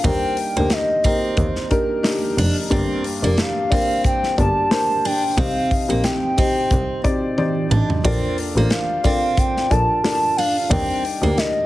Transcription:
0.04 double bass D#2, upright piano G3 A#3 D4 D#4 G4 A#4, steel-string acoustic guitar C4, soft synth lead G5, kick, hi-hat pedal, open hi-hat
0.37 hi-hat pedal, open hi-hat
0.56 double bass D2, upright piano A#3 D4 D#4 G4 C5, steel-string acoustic guitar A#3
0.70 soft synth lead D#5, snare, hi-hat pedal, open hi-hat
1.04 upright piano A#3 D#4 G4 A#4, steel-string acoustic guitar C4, kick, hi-hat pedal, open hi-hat
1.37 double bass D#2, kick, hi-hat pedal, open hi-hat
1.56 snare
1.70 upright piano A#3 D4 D#4 G4 A#4, kick, hi-hat pedal, open hi-hat
2.03 upright piano A#3 D4 D#4 G4 A#4, snare, hi-hat pedal, open hi-hat
2.38 double bass F1, steel-string acoustic guitar D4, hi-hat pedal, open hi-hat
2.70 double bass G1, upright piano G2 A#3 D4 G4 A#4 D5, steel-string acoustic guitar C4, kick, hi-hat pedal, open hi-hat
3.04 hi-hat pedal, open hi-hat
3.23 double bass F1, upright piano A#3 D4 G4 A#4 D5, steel-string acoustic guitar A#3
3.38 soft synth lead F5, snare, hi-hat pedal, open hi-hat
3.70 upright piano A#3 D4 G4 A#4 D5, steel-string acoustic guitar C4, kick, hi-hat pedal, open hi-hat
4.04 soft synth lead G5, kick, hi-hat pedal, open hi-hat
4.23 snare
4.37 double bass G1, upright piano A#3 D4 G4 A#4 D5, soft synth lead A5, kick, hi-hat pedal, open hi-hat
4.70 upright piano A#3 D4 G4 A#4 C5, soft synth lead A5, snare, hi-hat pedal, open hi-hat
5.05 steel-string acoustic guitar D4, soft synth lead G5, hi-hat pedal, open hi-hat
5.38 double bass C2, upright piano C3 C4 D#4 G4 C5 D#5, steel-string acoustic guitar C4, soft synth lead F5, kick, hi-hat pedal, open hi-hat
5.71 kick, hi-hat pedal, open hi-hat
5.88 double bass A#1, steel-string acoustic guitar A#3, upright piano C4 D#4 G4 C5 D#5
6.04 soft synth lead G5, snare, hi-hat pedal, open hi-hat
6.37 upright piano C4 D#4 G4 C5 D#5, steel-string acoustic guitar C4, kick, hi-hat pedal, open hi-hat
6.71 double bass C2, kick, hi-hat pedal, open hi-hat
7.04 upright piano C4 D#4 G4 C5 D5, kick, hi-hat pedal, open hi-hat
7.38 upright piano C4 D#4 G4 C5 D5, high tom
7.71 double bass A1, steel-string acoustic guitar D4, mid tom
7.90 floor tom
8.04 double bass A#1, upright piano A#3 D4 F4 A4 A#4 D5, steel-string acoustic guitar C4, kick, hi-hat pedal, open hi-hat
8.38 hi-hat pedal, open hi-hat
8.56 double bass A1, steel-string acoustic guitar A#3, upright piano D4 F4 A4 A#4 C5
8.70 soft synth lead F5, snare, hi-hat pedal, open hi-hat
9.04 steel-string acoustic guitar C4, upright piano D4 F4 A4 A#4 D5, kick, hi-hat pedal, open hi-hat
9.37 soft synth lead G5, kick, hi-hat pedal, open hi-hat
9.57 snare
9.70 double bass A#1, upright piano D4 F4 A4 A#4 D5, soft synth lead A5, kick, hi-hat pedal, open hi-hat
10.03 upright piano D4 F4 A4 A#4 D5, soft synth lead A5, snare, hi-hat pedal, open hi-hat
10.37 steel-string acoustic guitar D4, soft synth lead F5, hi-hat pedal, open hi-hat
10.69 double bass D#2, upright piano G3 D4 D#4 G4 A#4 D5, steel-string acoustic guitar C4, soft synth lead G5, kick
11.05 hi-hat pedal, open hi-hat
11.21 double bass D2, steel-string acoustic guitar A#3, upright piano D4 D#4 G4 A#4 D5
11.37 soft synth lead D#5, snare, hi-hat pedal, open hi-hat

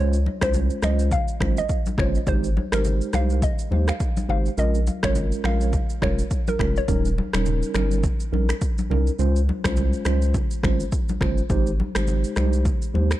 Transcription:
Already playing: sub bass C#2, tine electric piano G#3 C#4 F4 C5, synth pluck C#5
0.13 shaker
0.26 high conga
0.41 sub bass C2, tine electric piano G#3 C#4 F4 C5, synth pluck C5, finger snap, kick, cross-stick, high conga, shaker
0.54 low conga, shaker
0.70 shaker
0.82 sub bass C#2, tine electric piano G#3 C#4 F4 C5, synth pluck D#5, finger snap, cross-stick, high conga, shaker
0.99 shaker
1.11 synth pluck F5, kick, low conga, shaker
1.28 shaker
1.40 sub bass G#1, tine electric piano G#3 C#4 F4 C5, finger snap, kick, cross-stick, high conga
1.57 synth pluck D#5, shaker
1.69 kick, shaker
1.86 high conga, shaker
1.98 sub bass G1, tine electric piano G#3 C#4 F4 C5, synth pluck C#5, finger snap, kick, cross-stick, low conga
2.15 shaker
2.27 sub bass G#1, tine electric piano G#3 D#4 G4 C5, synth pluck C5, kick, low conga, shaker
2.44 shaker
2.57 high conga
2.72 sub bass G#1, tine electric piano G#3 D#4 G4 C5, synth pluck A#4, finger snap, cross-stick, high conga, shaker
2.84 low conga, shaker
3.01 shaker
3.13 sub bass C2, tine electric piano G#3 D#4 G4 C5, synth pluck F5, finger snap, cross-stick, high conga, shaker
3.30 shaker
3.42 synth pluck D#5, kick, low conga, shaker
3.59 shaker
3.71 sub bass D#2, tine electric piano G#3 D#4 G4 C5, high conga
3.88 synth pluck F5, finger snap, cross-stick, shaker
4.00 kick, shaker
4.17 high conga, shaker
4.29 sub bass G#1, tine electric piano G#3 D#4 G4 C5, synth pluck F5, low conga
4.46 shaker
4.57 sub bass A#1, tine electric piano G#3 C#4 F4 A#4, synth pluck D#5, low conga, shaker
4.75 shaker
4.87 high conga, shaker
5.03 sub bass G#1, tine electric piano G#3 C#4 F4 A#4, synth pluck C#5, finger snap, kick, cross-stick, high conga, shaker
5.15 low conga, shaker
5.32 shaker
5.44 sub bass A#1, tine electric piano G#3 C#4 F4 A#4, synth pluck F5, finger snap, cross-stick, high conga
5.61 shaker
5.73 kick, low conga, shaker
5.90 shaker
6.01 sub bass F1, tine electric piano G#3 C#4 F4 A#4, synth pluck C#5, finger snap, kick, cross-stick, high conga
6.19 shaker
6.31 kick, shaker
6.47 synth pluck A#4, high conga, shaker
6.59 sub bass F1, tine electric piano G#3 C#4 F4 A#4, finger snap, kick, cross-stick, low conga
6.76 synth pluck C#5, shaker
6.88 sub bass D#1, tine electric piano G3 C#4 D#4 A#4, kick, low conga, shaker
7.05 shaker
7.18 high conga
7.33 sub bass D#1, tine electric piano G3 C#4 D#4 A#4, finger snap, cross-stick, high conga, shaker
7.46 low conga, shaker
7.62 shaker
7.74 sub bass G1, tine electric piano G3 C#4 D#4 A#4, finger snap, cross-stick, high conga, shaker
7.91 shaker
8.03 kick, low conga, shaker
8.20 shaker
8.32 sub bass A#1, tine electric piano G3 C#4 D#4 A#4, high conga
8.49 finger snap, cross-stick, shaker
8.61 kick, shaker
8.78 high conga, shaker
8.90 sub bass C2, tine electric piano G3 C#4 D#4 A#4, low conga
9.07 shaker
9.19 sub bass C#2, tine electric piano G#3 C#4 F4 C5, low conga, shaker
9.36 shaker
9.49 high conga
9.64 sub bass C2, tine electric piano G#3 C#4 F4 C5, finger snap, kick, cross-stick, high conga, shaker
9.77 low conga, shaker
9.93 shaker
10.05 sub bass C#2, tine electric piano G#3 C#4 F4 C5, finger snap, cross-stick, high conga, shaker
10.22 shaker
10.34 kick, low conga, shaker
10.51 shaker
10.63 sub bass G#1, tine electric piano G#3 C#4 F4 C5, finger snap, kick, cross-stick, high conga
10.80 shaker
10.92 kick, shaker
11.09 high conga, shaker
11.21 sub bass G1, tine electric piano G#3 C#4 F4 C5, finger snap, kick, cross-stick, low conga
11.38 shaker
11.50 sub bass G#1, tine electric piano G#3 D#4 G4 C5, kick, low conga, shaker
11.67 shaker
11.80 high conga
11.95 sub bass G#1, tine electric piano G#3 D#4 G4 C5, finger snap, cross-stick, high conga, shaker
12.07 low conga, shaker
12.24 shaker
12.36 sub bass C2, tine electric piano G#3 D#4 G4 C5, finger snap, cross-stick, high conga, shaker
12.53 shaker
12.65 kick, low conga, shaker
12.82 shaker
12.94 sub bass D#2, tine electric piano G#3 D#4 G4 C5, high conga
13.11 finger snap, cross-stick, shaker

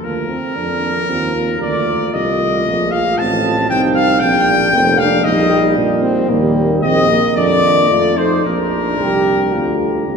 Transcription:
0.03 tuba D2, trombone A#3, french horn F4, flugelhorn A#4, trumpet A#4
0.30 trombone C4
0.56 tuba F2, french horn D4, trombone D4
0.82 trombone D4
1.09 tuba D#2, trombone C4, french horn F4
1.35 trombone A#3
1.60 tuba D2, french horn F4, flugelhorn D5, trumpet D5
2.13 tuba C2, trombone A3, flugelhorn D#5, trumpet D#5
2.67 tuba A#1
2.91 flugelhorn F5, trumpet F5
3.18 tuba A1, trombone C4, flugelhorn A5, trumpet A5
3.69 tuba C2, trombone C4, french horn D#4, flugelhorn G5, trumpet G5
3.95 flugelhorn F5, trumpet F5
4.20 tuba A#1, trombone D4, french horn D4, trumpet G5, flugelhorn G5
4.73 tuba F1, trombone A#3, french horn C4
4.97 french horn D4, flugelhorn F5, trumpet F5
5.24 tuba A#1, trombone G3, french horn D#4, trumpet D#5, flugelhorn D#5
5.51 french horn D#4
5.76 tuba A#2, french horn D4
6.02 french horn C4
6.29 tuba D#2, trombone G3, french horn A#3
6.82 tuba A#1, trombone C4, flugelhorn D#5, trumpet D#5
7.10 trombone A#3
7.36 tuba F2, french horn D4, flugelhorn D5, trumpet D5
7.63 french horn D4
7.90 tuba F2, trombone A3, french horn F4
8.18 french horn D#4, trumpet C5, flugelhorn C5
8.44 tuba A#1, trombone A#3, french horn D4, trumpet A#4, flugelhorn A#4
8.99 tuba C2, trombone G4
9.54 tuba D2, trombone F4
10.08 tuba C2

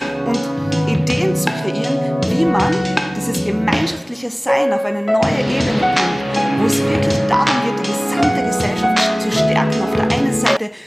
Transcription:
Already playing: fingered electric bass C#2, analog synth pad C#3 B3 C#4, tine electric piano E3 C#4 D#4 B4
0.34 muted fingered electric bass stroke, closed hi-hat
0.57 fingered electric bass G#1
0.71 tine electric piano D#3 E3 C#4 B4, closed hi-hat
0.95 kick
1.10 fingered electric bass B1, kick, closed hi-hat
1.47 tine electric piano B4 E5, cross-stick
1.84 tine electric piano G#4 C#5, closed hi-hat
2.07 tine electric piano F#4 B4
2.21 fingered electric bass C#2, tine electric piano F#3 D#4 E4 A4, analog synth pad F#4, kick, closed hi-hat
2.31 tine electric piano B4
2.60 kick, closed hi-hat
2.72 closed hi-hat
2.85 closed hi-hat
2.97 cross-stick, closed hi-hat
3.34 fingered electric bass E2, closed hi-hat
3.73 kick, snare
4.48 grand piano C#5
5.08 grand piano E5
5.21 fingered electric bass C#2, analog synth pad C#3 B3 C#4 G#4, tine electric piano G#3 B3 C#4 E4 B4, kick, closed hi-hat, downlifter
5.60 kick, closed hi-hat
5.82 grand piano F#5
5.97 grand piano G#5, clap, closed hi-hat
6.34 tine electric piano G#3 C#4 D#4 E4 B4, grand piano G#5, muted fingered electric bass stroke, closed hi-hat
6.57 fingered electric bass G#1
6.72 closed hi-hat
6.93 tine electric piano G#3 C#4 D#4 E4 C#5, kick
7.10 fingered electric bass B1, kick, closed hi-hat
7.33 grand piano B5
7.48 grand piano G#5, clap
7.84 closed hi-hat
8.17 grand piano F5
8.21 fingered electric bass B1, tine electric piano A3 C#4 E4 F#4 B4, analog synth pad A3, grand piano F#5, kick, closed hi-hat
8.60 kick, closed hi-hat
8.83 grand piano F#5
8.97 grand piano E5, clap, closed hi-hat
9.34 fingered electric bass D#2, tine electric piano A3 C#4 E4 F#4 B4, grand piano E5, closed hi-hat
9.72 closed hi-hat
9.93 tine electric piano A3 C#4 E4 F#4 B4, muted fingered electric bass stroke, kick
10.10 fingered electric bass C#2, kick, closed hi-hat
10.47 grand piano C#5, clap

